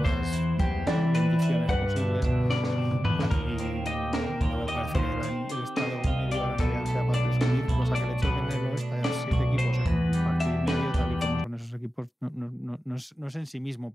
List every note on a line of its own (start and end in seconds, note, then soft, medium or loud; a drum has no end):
0.05 1.67 E2 medium
0.05 0.52 E2 loud
0.05 0.60 C5 medium
0.05 kick medium
0.05 closed hi-hat medium
0.33 1.66 E3 medium
0.33 closed hi-hat medium
0.59 0.83 E2 medium
0.59 1.14 C4 medium
0.59 1.15 G4 medium
0.59 kick medium
0.59 closed hi-hat medium
0.87 1.57 E3 medium
0.87 1.41 E4 medium
0.87 1.65 D5 medium
0.87 snare medium
0.87 closed hi-hat medium
1.15 1.66 C4 medium
1.15 1.69 B4 medium
1.15 closed hi-hat medium
1.42 1.70 E4 medium
1.42 closed hi-hat medium
1.68 3.29 G2 medium
1.68 2.16 G2 medium
1.68 2.75 B4 medium
1.68 1.97 F#5 medium
1.68 kick loud
1.68 closed hi-hat medium
1.96 3.04 D3 medium
1.96 2.50 E5 medium
1.96 closed hi-hat medium
2.22 2.93 B2 medium
2.22 3.30 D4 medium
2.22 kick medium
2.22 closed hi-hat medium
2.50 2.78 B2 medium
2.50 3.05 D5 medium
2.50 snare medium
2.64 snare medium
2.78 3.06 C3 medium
2.91 mid tom medium
3.04 3.28 E2 medium
3.04 3.32 D3 medium
3.04 3.30 B4 medium
3.04 floor tom medium
3.19 snare medium
3.31 4.25 D#2 medium
3.31 4.93 D#3 medium
3.31 3.86 A#4 medium
3.31 kick medium
3.31 closed hi-hat medium
3.58 4.14 C4 medium
3.58 closed hi-hat medium
3.86 4.41 G4 medium
3.86 4.14 D#5 medium
3.86 closed hi-hat medium
4.13 4.93 C4 soft
4.13 4.69 A#4 medium
4.13 snare medium
4.13 closed hi-hat medium
4.41 4.88 D#2 medium
4.41 4.67 F4 medium
4.41 kick medium
4.41 closed hi-hat medium
4.68 4.92 G4 medium
4.68 4.95 D#5 medium
4.68 closed hi-hat soft
4.95 5.19 D#2 medium
4.95 6.57 D#3 medium
4.95 5.50 C5 medium
4.95 kick medium
4.95 closed hi-hat medium
5.23 5.79 C4 medium
5.23 closed hi-hat medium
5.49 6.06 G4 medium
5.49 closed hi-hat medium
5.76 6.31 D#5 medium
5.76 snare loud
5.76 closed hi-hat medium
5.81 6.58 C4 medium
6.04 6.51 C2 medium
6.04 6.33 F4 medium
6.04 kick medium
6.04 closed hi-hat medium
6.31 6.58 G4 medium
6.31 6.60 D5 medium
6.31 closed hi-hat medium
6.58 7.52 B1 medium
6.58 8.20 B2 medium
6.58 7.14 A4 medium
6.58 kick medium
6.58 closed hi-hat medium
6.86 7.42 A3 medium
6.86 closed hi-hat medium
7.14 7.95 D4 medium
7.14 7.42 D5 medium
7.14 closed hi-hat medium
7.41 8.20 A3 medium
7.41 7.96 A4 medium
7.41 snare medium
7.41 closed hi-hat medium
7.68 8.15 B1 medium
7.68 7.82 E4 medium
7.68 kick medium
7.68 closed hi-hat medium
7.82 8.23 F#4 soft
7.95 8.80 D4 soft
7.95 8.22 D5 medium
7.95 closed hi-hat medium
8.22 8.46 B1 medium
8.22 9.83 B2 medium
8.22 8.77 B4 medium
8.22 kick medium
8.22 closed hi-hat medium
8.51 9.04 A3 medium
8.51 closed hi-hat medium
8.77 9.58 D4 medium
8.77 closed hi-hat medium
9.04 9.83 A3 soft
9.04 9.58 D5 medium
9.04 snare loud
9.04 closed hi-hat medium
9.31 9.78 B1 medium
9.31 9.84 F#4 medium
9.31 kick medium
9.31 closed hi-hat soft
9.58 9.74 B3 medium
9.58 9.86 C5 medium
9.58 closed hi-hat soft
9.74 9.87 D4 soft
9.85 10.79 E2 medium
9.85 11.44 E2 medium
9.85 10.40 B4 medium
9.85 kick medium
9.85 closed hi-hat medium
10.13 10.67 G3 medium
10.13 closed hi-hat medium
10.40 11.20 D4 medium
10.40 10.67 E5 medium
10.40 closed hi-hat medium
10.67 11.44 G3 medium
10.67 11.21 B4 medium
10.67 snare medium
10.67 closed hi-hat medium
10.94 11.41 E2 medium
10.94 11.44 G4 medium
10.94 kick medium
10.94 closed hi-hat medium
11.21 11.44 D4 medium
11.21 11.44 D5 medium
11.21 closed hi-hat medium